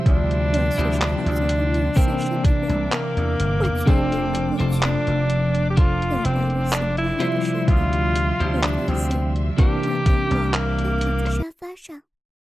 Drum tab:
HH |xxxxxxxxxxxxxxxx|xxxxxxxxxxxxxxxx|xxxxxxxxxxxxxxxx|
CP |----x-------x---|----x-------x---|----x-------x---|
BD |o-------o-o-----|o-------o-------|o-------o-o-----|